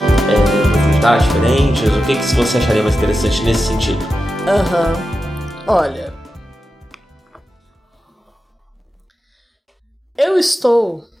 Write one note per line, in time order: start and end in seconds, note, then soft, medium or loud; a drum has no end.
0.00 0.74 D3 medium
0.00 0.76 G3 medium
0.00 0.76 B3 medium
0.00 0.76 F4 medium
0.00 0.49 G4 loud
0.00 0.73 G4 medium
0.00 0.73 D5 medium
0.00 1.84 G5 medium
0.00 0.73 B5 medium
0.08 0.16 A1 medium
0.08 0.17 D4 medium
0.08 0.17 F4 medium
0.08 0.17 G4 medium
0.08 0.17 B4 medium
0.08 kick medium
0.08 closed hi-hat medium
0.08 shaker medium
0.18 0.37 D4 medium
0.18 0.37 F4 medium
0.18 0.37 G4 medium
0.18 0.37 B4 medium
0.18 muted fingered electric bass stroke soft
0.18 snare loud
0.18 clap medium
0.18 closed hi-hat medium
0.18 tambourine medium
0.18 shaker medium
0.36 0.45 F1 medium
0.36 closed hi-hat medium
0.36 shaker medium
0.46 0.76 F4 loud
0.46 open hi-hat medium
0.46 tambourine medium
0.46 shaker medium
0.64 0.72 G1 medium
0.64 0.73 D4 medium
0.64 0.73 F4 medium
0.64 0.76 G4 medium
0.64 0.76 B4 medium
0.64 kick medium
0.64 closed hi-hat medium
0.64 shaker medium
0.74 0.98 D2 loud
0.74 1.66 D3 medium
0.74 1.66 F3 medium
0.74 1.66 C4 medium
0.74 0.93 D4 medium
0.74 0.93 E4 medium
0.74 1.02 E4 loud
0.74 1.66 E4 medium
0.74 0.93 F4 medium
0.74 1.85 C5 medium
0.74 0.93 C5 medium
0.74 4.07 E5 medium
0.74 1.85 D6 medium
0.74 closed hi-hat medium
0.74 shaker medium
0.92 closed hi-hat medium
0.92 shaker medium
1.02 1.55 D4 medium
1.02 closed hi-hat medium
1.02 tambourine medium
1.20 1.29 C2 medium
1.20 1.32 D4 medium
1.20 1.32 E4 medium
1.20 1.32 F4 medium
1.20 1.32 C5 medium
1.20 kick loud
1.20 closed hi-hat medium
1.20 shaker soft
1.30 1.54 E2 loud
1.30 snare loud
1.30 clap loud
1.30 closed hi-hat medium
1.30 tambourine medium
1.30 shaker medium
1.48 1.60 D4 medium
1.48 1.60 E4 medium
1.48 1.60 F4 medium
1.48 1.60 C5 medium
1.48 closed hi-hat medium
1.48 shaker medium
1.58 1.73 D2 medium
1.58 kick loud
1.58 closed hi-hat medium
1.58 tambourine medium
1.76 1.88 D4 medium
1.76 1.85 E4 medium
1.76 1.88 F4 medium
1.76 1.88 C5 medium
1.76 snare medium
1.76 closed hi-hat medium
1.76 shaker soft
1.86 2.01 C2 loud
1.86 2.08 C3 medium
1.86 2.08 G3 medium
1.86 2.97 B3 medium
1.86 2.08 B3 medium
1.86 2.05 C4 loud
1.86 2.16 C4 loud
1.86 2.05 E4 medium
1.86 2.08 E4 medium
1.86 2.05 G4 medium
1.86 2.05 B4 loud
1.86 2.97 G5 medium
1.86 4.08 C6 medium
1.86 kick loud
1.86 closed hi-hat medium
1.86 tambourine medium
1.86 shaker medium
2.04 closed hi-hat medium
2.04 shaker medium
2.14 2.93 C3 medium
2.14 2.93 G3 medium
2.14 2.93 B3 medium
2.14 3.27 E4 loud
2.14 2.93 E4 medium
2.14 closed hi-hat medium
2.14 tambourine medium
2.32 2.41 C2 loud
2.32 2.41 C4 medium
2.32 2.41 E4 medium
2.32 2.41 G4 medium
2.32 2.41 B4 medium
2.32 kick medium
2.32 closed hi-hat medium
2.32 shaker medium
2.42 2.61 C4 medium
2.42 2.61 E4 medium
2.42 2.61 G4 medium
2.42 2.62 B4 medium
2.42 snare loud
2.42 clap medium
2.42 closed hi-hat medium
2.42 tambourine medium
2.42 shaker medium
2.60 2.69 D2 medium
2.60 closed hi-hat soft
2.60 shaker medium
2.70 open hi-hat medium
2.70 tambourine medium
2.70 shaker soft
2.88 2.97 C2 loud
2.88 2.97 C4 medium
2.88 2.97 E4 medium
2.88 3.00 G4 medium
2.88 3.00 B4 medium
2.88 kick loud
2.88 closed hi-hat medium
2.88 shaker soft
2.98 3.22 F1 loud
2.98 3.90 C3 medium
2.98 3.90 F3 medium
2.98 3.90 A3 medium
2.98 3.17 C4 medium
2.98 3.18 E4 medium
2.98 3.90 E4 loud
2.98 3.18 F4 medium
2.98 4.09 A4 medium
2.98 3.18 A4 medium
2.98 6.32 A5 medium
2.98 kick medium
2.98 closed hi-hat medium
2.98 shaker medium
3.16 closed hi-hat medium
3.16 shaker medium
3.26 kick loud
3.26 closed hi-hat medium
3.26 tambourine medium
3.44 3.53 E1 medium
3.44 3.56 C4 medium
3.44 3.56 E4 medium
3.44 3.56 F4 medium
3.44 3.56 A4 medium
3.44 closed hi-hat soft
3.44 shaker soft
3.54 3.78 E1 medium
3.54 snare loud
3.54 clap medium
3.54 closed hi-hat medium
3.54 tambourine medium
3.54 shaker medium
3.73 closed hi-hat medium
3.73 shaker soft
3.82 3.98 G1 loud
3.82 4.02 C4 medium
3.82 4.02 E4 medium
3.82 4.02 F4 medium
3.82 4.02 A4 medium
3.82 kick medium
3.82 closed hi-hat medium
3.82 tambourine medium
4.01 snare medium
4.01 closed hi-hat medium
4.01 shaker soft
4.10 4.26 G1 loud
4.10 4.32 D3 medium
4.10 4.32 G3 medium
4.10 4.33 B3 medium
4.10 4.30 D4 medium
4.10 4.30 F4 medium
4.10 4.33 F4 medium
4.10 4.30 G4 medium
4.10 4.97 G4 loud
4.10 5.22 B4 medium
4.10 4.30 B4 loud
4.10 5.22 G5 medium
4.10 6.33 D6 medium
4.10 kick loud
4.10 closed hi-hat medium
4.10 shaker medium
4.29 closed hi-hat medium
4.29 shaker medium
4.39 5.17 D3 medium
4.39 5.17 G3 medium
4.39 5.17 B3 medium
4.39 5.18 F4 medium
4.39 closed hi-hat medium
4.57 4.65 A1 medium
4.57 4.65 D4 medium
4.57 4.65 F4 medium
4.57 4.66 G4 medium
4.57 4.66 B4 medium
4.57 kick medium
4.57 closed hi-hat medium
4.57 shaker medium
4.66 4.86 D4 medium
4.66 4.86 F4 medium
4.66 4.86 G4 medium
4.66 4.86 B4 loud
4.66 muted fingered electric bass stroke soft
4.66 snare loud
4.66 clap medium
4.66 closed hi-hat medium
4.66 shaker medium
4.85 4.93 F1 medium
4.85 closed hi-hat medium
4.85 shaker soft
4.94 5.72 F4 loud
4.94 open hi-hat medium
4.94 shaker medium
5.13 5.21 G1 loud
5.13 5.21 D4 medium
5.13 5.22 F4 medium
5.13 5.24 G4 medium
5.13 5.25 B4 medium
5.13 kick loud
5.13 closed hi-hat medium
5.13 shaker medium
5.22 5.46 D2 loud
5.22 6.14 D3 medium
5.22 6.14 F3 medium
5.22 6.14 C4 medium
5.22 5.42 D4 medium
5.22 5.42 E4 medium
5.22 5.42 F4 medium
5.22 5.42 C5 medium
5.22 6.34 C5 medium
5.22 8.56 E5 medium
5.22 6.15 E5 medium
5.22 closed hi-hat medium
5.22 shaker medium
5.41 closed hi-hat medium
5.41 shaker medium
5.50 closed hi-hat medium
5.69 5.77 C2 medium
5.69 5.80 D4 medium
5.69 5.80 E4 medium
5.69 6.09 E4 loud
5.69 5.81 F4 medium
5.69 5.81 C5 medium
5.69 kick loud
5.69 closed hi-hat soft
5.69 shaker soft
5.79 6.02 E2 medium
5.79 snare loud
5.79 clap loud
5.79 closed hi-hat medium
5.79 shaker medium
5.97 6.08 D4 medium
5.97 6.08 E4 medium
5.97 6.09 F4 medium
5.97 6.09 C5 medium
5.97 closed hi-hat medium
5.97 shaker soft
6.07 6.22 D2 medium
6.07 6.35 A4 medium
6.07 kick loud
6.07 closed hi-hat medium
6.25 6.36 D4 medium
6.25 6.33 E4 medium
6.25 6.37 F4 medium
6.25 6.37 C5 medium
6.25 snare medium
6.25 closed hi-hat soft
6.25 shaker soft
6.34 6.50 C2 loud
6.34 6.57 C3 medium
6.34 6.57 G3 medium
6.34 7.46 B3 medium
6.34 6.57 B3 medium
6.34 6.54 C4 loud
6.34 6.54 E4 medium
6.34 6.57 E4 medium
6.34 6.54 G4 medium
6.34 6.93 G4 loud
6.34 6.54 B4 loud
6.34 7.46 G5 medium
6.34 kick loud
6.34 closed hi-hat medium
6.34 shaker medium
6.53 closed hi-hat medium
6.53 shaker soft
6.63 7.42 C3 medium
6.63 7.42 G3 medium
6.63 7.42 B3 medium
6.63 6.72 D#4 medium
6.63 closed hi-hat medium
6.71 7.45 E4 medium
6.81 6.89 C2 medium
6.81 6.89 C4 medium
6.81 6.89 E4 medium
6.81 6.90 G4 medium
6.81 6.90 B4 medium
6.81 kick medium
6.81 closed hi-hat soft
6.81 shaker medium
6.90 7.10 C4 medium
6.90 7.10 E4 medium
6.90 7.10 G4 medium
6.90 7.10 B4 medium
6.90 7.49 B4 loud
6.90 muted fingered electric bass stroke soft
6.90 snare loud
6.90 clap medium
6.90 closed hi-hat medium
6.90 shaker medium
7.09 7.17 D2 medium
7.09 closed hi-hat soft
7.09 shaker soft
7.19 open hi-hat medium
7.19 shaker medium
7.37 7.45 C2 loud
7.37 7.45 C4 medium
7.37 7.45 E4 medium
7.37 7.49 G4 medium
7.37 7.49 B4 medium
7.37 kick loud
7.37 closed hi-hat medium
7.37 shaker medium
7.46 7.70 F1 loud
7.46 8.38 C3 medium
7.46 8.38 F3 medium
7.46 8.39 A3 medium
7.46 7.66 C4 medium
7.46 7.66 E4 medium
7.46 8.39 E4 medium
7.46 7.66 F4 medium
7.46 7.66 A4 medium
7.46 8.58 A4 medium
7.46 8.32 A4 loud
7.46 8.58 A5 medium
7.46 kick medium
7.46 closed hi-hat medium
7.46 shaker medium
7.65 closed hi-hat medium
7.65 shaker medium
7.75 kick medium
7.75 closed hi-hat medium
7.93 8.02 E1 medium
7.93 8.03 C4 medium
7.93 8.03 E4 medium
7.93 8.03 F4 medium
7.93 8.03 A4 medium
7.93 snare medium
7.93 closed hi-hat medium
7.93 shaker soft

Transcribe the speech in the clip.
é, profundidades diferentes? O que, que você acharia mais interessante nesse sentido? Aham. Olha. Eu estou,